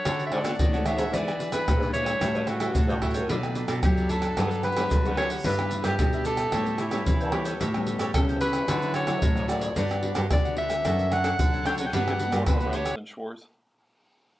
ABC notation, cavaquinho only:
X:1
M:4/4
L:1/16
Q:1/4=111
K:D
V:1 name="Cavaquinho"
[DAcf]2 [DAcf] [DAcf] z [Acf] [DAcf] [Acf] [E^GBd]2 [EGBd] [EGBd] z [GBd] [EGBd]2 | [EAcg]2 [EAcg] [EAcg] z [Acg] [EAcg] [Acg] [DABd]2 [DABd] [DABd] z [ABd] [DABd]2 | [DGBf]2 [DGBf] [DGBf] z [GBf] [DGBf] [GBf] [DGBe]2 [DGBe] [DGBe] z [GBe] [DGBe]2 | [GAcg]2 [GAcg] [GAcg] z [Acg] [GAcg] [Acg] [GAcg]2 [GAcg] [GAcg] z [Acg] [GAcg]2 |
[FAcd]2 [FAcd] [FAcd] z [Acd] [FAcd] [Acd] [DGBf]2 [DGBf] [DGBf] z [GBf] [DGBf]2 | [DAcf]2 [DAcf] [DAcf] z [Acf] [DAcf] [Acf] [DGBf]2 [DGBf] [DGBf] z [GBf] [DGBf]2 |]